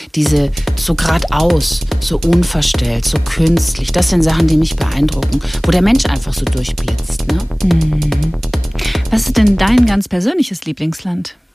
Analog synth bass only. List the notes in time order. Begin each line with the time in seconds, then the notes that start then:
0.36 E1
0.47 E1
0.57 E1
0.78 E1
0.88 E1
0.98 E1
1.19 E1
1.29 E1
1.40 E1
1.60 E1
1.71 E1
1.81 E1
2.02 E1
2.12 E1
2.23 E1
2.43 E1
2.54 E1
2.64 E1
2.85 E1
2.95 E1
3.05 F1
3.26 F1
3.36 F1
3.47 F1
3.67 E1
3.78 E1
3.88 E1
4.09 E1
4.19 E1
4.29 E1
4.50 E1
4.61 E1
4.71 E1
4.92 E1
5.02 E1
5.12 E1
5.33 E1
5.43 E1
5.54 E1
5.74 E1
5.85 E1
5.95 E1
6.16 E1
6.26 E1
6.36 E1
6.57 E1
6.67 E1
6.78 E1
6.98 E1
7.09 E1
7.19 E1
7.40 E1
7.50 E1
7.61 E1
7.81 E1
7.92 E1
8.02 E1
8.23 E1
8.33 E1
8.43 E1
8.64 E1
8.74 E1
8.85 E1
9.05 E1
9.16 E1
9.26 E1
9.47 E1
9.57 E1
9.67 F1
9.88 F1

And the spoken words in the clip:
Diese so geradeaus, so unverstellt, so künstlich, das sind Sachen, die mich beeindrucken, wo der Mensch einfach so durchblitzt. Ne? Mhm. Was ist denn dein ganz persönliches Lieblingsland?